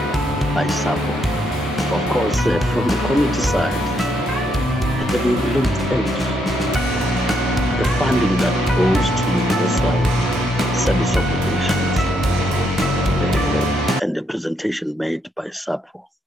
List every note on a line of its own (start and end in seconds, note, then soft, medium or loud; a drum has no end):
0.00 0.69 A3 medium
0.00 0.70 A3 medium
0.00 0.70 C4 medium
0.00 0.95 C4 medium
0.00 1.00 F#4 medium
0.00 1.50 F#4 medium
0.00 0.15 B4 medium
0.00 2.32 C5 medium
0.00 2.32 F#5 medium
0.00 6.73 D6 medium
0.13 0.33 D2 medium
0.13 1.52 D3 medium
0.13 0.42 D3 medium
0.13 0.93 A4 medium
0.13 kick loud
0.13 open hi-hat medium
0.41 0.60 D3 medium
0.41 1.81 D3 medium
0.41 kick medium
0.41 open hi-hat medium
0.68 0.88 D2 medium
0.68 1.22 A3 medium
0.68 2.06 A3 medium
0.68 snare loud
0.68 open hi-hat medium
0.96 1.15 D2 medium
0.96 1.78 C4 medium
0.96 1.52 C4 medium
0.96 open hi-hat soft
1.23 1.43 A1 medium
1.23 2.34 A3 medium
1.23 1.78 F#4 medium
1.23 kick loud
1.23 open hi-hat medium
1.50 1.70 D2 medium
1.50 2.35 C4 medium
1.50 2.05 F#4 medium
1.50 open hi-hat medium
1.78 1.98 D2 medium
1.78 2.35 C4 medium
1.78 2.35 F#4 medium
1.78 snare loud
1.78 open hi-hat medium
2.06 2.25 D2 medium
2.06 2.35 A3 medium
2.06 2.35 F#4 medium
2.06 open hi-hat soft
2.33 2.53 B1 medium
2.33 3.72 B2 medium
2.33 3.73 B2 medium
2.33 4.53 B4 medium
2.33 4.54 A5 medium
2.33 kick medium
2.33 open hi-hat medium
2.38 3.46 B4 medium
2.61 2.81 B2 medium
2.61 4.01 F#3 medium
2.61 kick medium
2.61 open hi-hat medium
2.88 3.08 B1 medium
2.88 3.42 A3 medium
2.88 4.26 A3 medium
2.88 snare loud
2.88 open hi-hat medium
3.16 3.36 B1 medium
3.16 3.73 D4 medium
3.16 3.99 D4 medium
3.16 open hi-hat medium
3.43 3.63 F#1 medium
3.43 4.54 A3 medium
3.43 3.99 F#4 medium
3.43 kick loud
3.43 open hi-hat medium
3.47 3.99 B4 medium
3.70 3.91 B1 medium
3.70 4.58 D4 medium
3.70 4.26 F#4 medium
3.70 open hi-hat medium
3.98 4.18 B1 medium
3.98 4.58 D4 medium
3.98 4.55 F#4 medium
3.98 4.28 E5 medium
3.98 snare medium
3.98 open hi-hat medium
4.26 4.47 B1 medium
4.26 4.55 A3 medium
4.26 4.55 F#4 medium
4.26 6.17 D5 loud
4.26 open hi-hat medium
4.54 4.74 C2 loud
4.54 5.93 C3 medium
4.54 6.73 C5 medium
4.54 6.73 E5 medium
4.54 kick loud
4.54 open hi-hat medium
4.82 5.01 C3 medium
4.82 6.21 E3 medium
4.82 kick medium
4.82 open hi-hat medium
5.09 5.29 C2 medium
5.09 6.47 G3 medium
5.09 5.64 G3 medium
5.09 snare loud
5.09 open hi-hat medium
5.37 5.57 C2 medium
5.37 5.91 D4 medium
5.37 6.19 D4 medium
5.37 open hi-hat soft
5.64 5.84 G1 medium
5.64 6.76 G3 medium
5.64 6.19 E4 medium
5.64 kick loud
5.64 snare medium
5.78 snare medium
5.92 6.12 C2 medium
5.92 6.75 D4 medium
5.92 6.46 E4 medium
6.06 snare medium
6.19 6.39 C2 medium
6.19 6.75 D4 medium
6.19 6.76 E4 medium
6.19 snare medium
6.46 6.67 C2 medium
6.46 6.76 G3 medium
6.46 6.75 E4 medium
6.46 snare medium
6.60 snare medium
6.73 7.01 B1 loud
6.73 7.29 B2 medium
6.73 7.30 B2 medium
6.73 7.18 F#3 medium
6.73 7.31 F#3 loud
6.73 7.18 B3 medium
6.73 7.15 B3 loud
6.73 7.18 D4 medium
6.73 11.11 B4 medium
6.73 7.28 F#5 loud
6.73 kick loud
6.73 crash loud
6.73 crash medium
6.78 7.15 F#4 medium
6.78 11.11 A5 medium
6.78 11.12 D6 medium
7.01 7.30 B1 medium
7.01 crash medium
7.15 7.31 F#3 medium
7.15 7.33 B3 medium
7.15 7.31 B3 medium
7.15 7.32 D4 medium
7.15 7.32 F#4 medium
7.15 snare soft
7.29 7.56 B1 loud
7.29 7.57 B2 medium
7.29 8.40 B2 medium
7.29 7.57 F#3 medium
7.29 7.59 F#3 loud
7.29 7.58 B3 loud
7.29 7.59 D4 loud
7.29 7.60 F#4 loud
7.29 7.83 F#5 loud
7.29 snare loud
7.29 crash medium
7.33 7.60 B3 loud
7.57 7.84 B1 medium
7.57 7.99 B2 medium
7.57 7.73 F#3 medium
7.57 7.72 F#3 medium
7.57 7.72 B3 medium
7.57 7.70 B3 medium
7.57 7.72 D4 medium
7.57 7.72 F#4 loud
7.57 kick medium
7.57 crash medium
7.72 muted distorted electric guitar stroke medium
7.72 muted overdriven electric guitar stroke soft
7.84 8.11 B1 medium
7.84 8.12 F#3 medium
7.84 8.02 B3 medium
7.84 8.00 D4 medium
7.84 7.99 F#4 medium
7.84 8.36 D5 medium
7.84 kick loud
7.84 crash medium
7.98 8.13 F#3 medium
7.98 8.14 B3 medium
7.98 8.14 D4 medium
7.98 8.15 F#4 medium
8.03 8.12 B3 medium
8.11 8.40 B1 medium
8.11 8.38 B2 medium
8.11 8.27 F#3 medium
8.11 8.25 F#3 medium
8.11 8.27 B3 medium
8.11 8.23 B3 medium
8.11 crash medium
8.15 8.26 D4 medium
8.15 8.27 F#4 medium
8.24 muted distorted electric guitar stroke medium
8.24 muted overdriven electric guitar stroke medium
8.39 8.94 B1 medium
8.39 8.66 B2 loud
8.39 8.94 B2 loud
8.39 8.56 F#3 loud
8.39 8.96 F#3 loud
8.39 8.84 B3 loud
8.39 8.51 B3 loud
8.39 8.82 D4 loud
8.39 snare loud
8.39 crash medium
8.43 8.81 F#4 loud
8.52 8.69 F#3 medium
8.52 8.69 B3 medium
8.66 8.93 B2 medium
8.66 8.95 F#3 medium
8.66 8.95 B4 loud
8.66 kick medium
8.66 crash medium
8.71 8.96 B3 medium
8.82 8.95 B3 medium
8.82 8.96 D4 medium
8.82 8.97 F#4 medium
8.94 9.47 B1 medium
8.94 9.49 B2 medium
8.94 9.39 F#3 loud
8.94 9.51 F#3 medium
8.94 9.38 B3 loud
8.94 9.34 B3 loud
8.94 9.37 D4 loud
8.94 9.35 F#4 medium
8.94 9.51 A4 loud
8.94 kick loud
8.94 crash medium
9.23 crash medium
9.36 9.51 F#3 medium
9.36 9.52 B3 medium
9.36 9.50 B3 medium
9.36 9.51 D4 medium
9.36 9.53 F#4 medium
9.36 snare soft
9.50 9.77 A2 medium
9.50 9.76 B2 loud
9.50 10.05 B2 loud
9.50 9.77 F#3 medium
9.50 9.78 F#3 loud
9.50 9.77 B3 loud
9.50 9.79 B3 medium
9.50 9.78 D4 medium
9.50 9.79 F#4 loud
9.50 10.84 A4 medium
9.50 snare loud
9.50 crash medium
9.77 10.04 B1 loud
9.77 10.19 B2 medium
9.77 9.91 F#3 medium
9.77 9.90 B3 medium
9.77 9.90 D4 medium
9.77 9.90 F#4 loud
9.77 kick medium
9.77 crash medium
9.91 muted overdriven electric guitar stroke soft
9.91 muted distorted electric guitar stroke medium
10.05 10.58 B1 loud
10.05 10.30 F#3 medium
10.05 10.20 B3 medium
10.05 10.19 D4 medium
10.05 10.18 F#4 medium
10.05 kick medium
10.05 crash medium
10.19 10.33 F#3 medium
10.19 10.35 B3 medium
10.19 10.32 B3 medium
10.19 10.33 D4 medium
10.19 10.33 F#4 medium
10.32 10.57 B2 medium
10.32 10.46 F#3 medium
10.32 10.46 B3 medium
10.32 10.45 D4 medium
10.32 10.45 F#4 medium
10.32 crash medium
10.36 10.45 B3 medium
10.46 muted distorted electric guitar stroke medium
10.46 muted overdriven electric guitar stroke medium
10.58 10.86 B1 loud
10.58 11.12 B2 loud
10.58 10.87 B2 loud
10.58 11.13 F#3 loud
10.58 10.75 F#3 loud
10.58 11.01 B3 loud
10.58 10.71 B3 loud
10.58 11.00 D4 loud
10.58 10.98 F#4 loud
10.58 snare loud
10.58 crash medium
10.73 10.88 F#3 medium
10.73 10.89 B3 medium
10.86 11.13 B1 medium
10.86 11.13 B2 medium
10.86 11.14 F#3 medium
10.86 kick medium
10.86 crash medium
10.90 11.15 B3 medium
10.99 11.14 B3 medium
10.99 11.13 D4 medium
10.99 11.12 F#4 medium
11.13 11.40 F#1 loud
11.13 11.68 F#2 medium
11.13 11.67 F#2 loud
11.13 11.69 C#3 medium
11.13 11.56 C#3 loud
11.13 11.57 E3 loud
11.13 11.56 A#3 medium
11.13 11.55 C#4 loud
11.13 11.54 F#4 loud
11.13 13.32 A#4 medium
11.13 13.32 F#5 medium
11.13 11.69 F#5 loud
11.13 13.32 E6 medium
11.13 kick loud
11.13 crash medium
11.18 11.53 F#3 loud
11.42 11.69 F#1 loud
11.42 crash medium
11.54 11.69 C#3 medium
11.54 11.69 E3 medium
11.54 11.71 F#3 medium
11.54 11.70 A#3 medium
11.54 11.71 C#4 medium
11.54 11.71 F#4 medium
11.68 11.96 F#1 medium
11.68 11.94 F#2 medium
11.68 12.24 F#2 loud
11.68 11.96 C#3 medium
11.68 12.25 C#3 medium
11.68 11.95 E3 medium
11.68 11.98 F#3 loud
11.68 11.96 A#3 medium
11.68 11.97 C#4 loud
11.68 11.98 F#4 loud
11.68 11.98 F#5 loud
11.68 snare loud
11.68 crash medium
11.96 12.23 F#1 medium
11.96 12.37 F#2 medium
11.96 12.10 C#3 medium
11.96 12.10 E3 loud
11.96 12.09 F#3 medium
11.96 12.10 A#3 medium
11.96 12.10 C#4 medium
11.96 12.10 F#4 loud
11.96 12.81 E5 loud
11.96 kick medium
11.96 crash medium
12.10 muted distorted electric guitar stroke medium
12.10 muted overdriven electric guitar stroke soft
12.23 12.50 F#1 loud
12.23 12.39 E3 medium
12.23 12.38 A#3 medium
12.23 12.38 C#4 medium
12.23 12.36 F#4 loud
12.23 kick medium
12.23 crash medium
12.37 12.52 C#3 medium
12.37 12.51 E3 medium
12.37 12.53 F#3 medium
12.37 12.52 A#3 medium
12.37 12.53 C#4 medium
12.37 12.54 F#4 medium
12.51 12.78 F#1 medium
12.51 12.77 F#2 medium
12.51 12.64 C#3 medium
12.51 12.65 E3 medium
12.51 12.64 F#3 medium
12.51 12.65 A#3 medium
12.51 12.65 C#4 medium
12.51 crash medium
12.55 12.64 F#4 medium
12.65 muted distorted electric guitar stroke medium
12.65 muted overdriven electric guitar stroke medium
12.78 13.32 F#1 medium
12.78 13.06 F#2 loud
12.78 13.32 F#2 loud
12.78 13.33 C#3 medium
12.78 12.95 C#3 loud
12.78 13.22 E3 loud
12.78 12.91 F#3 loud
12.78 13.21 A#3 loud
12.78 13.20 C#4 loud
12.78 13.19 F#4 loud
12.78 snare loud
12.78 crash medium
12.82 13.32 E5 medium
12.93 13.08 C#3 medium
12.93 13.09 F#3 medium
13.05 13.33 F#2 medium
13.05 13.33 C#3 medium
13.05 kick medium
13.05 crash medium
13.10 13.34 F#3 medium
13.21 13.33 E3 medium
13.21 13.33 A#3 medium
13.21 13.33 C#4 medium
13.21 13.33 F#4 medium
13.33 13.86 D2 loud
13.33 13.87 D3 medium
13.33 13.89 D3 medium
13.33 13.76 A3 loud
13.33 13.78 A3 loud
13.33 13.74 C4 medium
13.33 13.73 F#4 loud
13.33 14.00 C5 medium
13.33 14.00 A5 medium
13.33 14.00 D6 medium
13.33 kick loud
13.33 crash medium
13.37 13.74 D4 loud
13.37 14.00 D5 medium
13.61 crash medium
13.74 13.88 A3 medium
13.74 13.88 C4 medium
13.74 13.91 D4 medium
13.74 13.90 F#4 medium
13.79 13.90 A3 medium
13.88 14.00 C3 loud
13.88 14.00 D3 medium
13.88 14.00 A3 medium
13.88 14.00 A3 loud
13.88 14.00 C4 loud
13.88 14.00 F#4 loud
13.88 snare loud
13.88 crash medium
13.93 14.00 D4 loud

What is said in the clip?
by SAPO. Of course, uh, from the committee side, having looked at the funding that goes to universal service obligations uh, and the presentation made by SAPO,